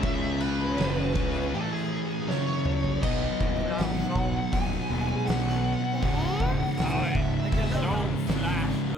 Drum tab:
CC |----------------|x---------------|----------------|
RD |x-x-x-x---------|----------------|----------------|
HH |----------------|----o---o---o---|o---o---o---o---|
SD |----o-------o---|----o-------o---|----o-------o---|
T2 |--------------o-|----------------|----------------|
FT |---------------o|----------------|----------------|
BD |o-----o---------|o-o---o-o-------|o-o---o-o-------|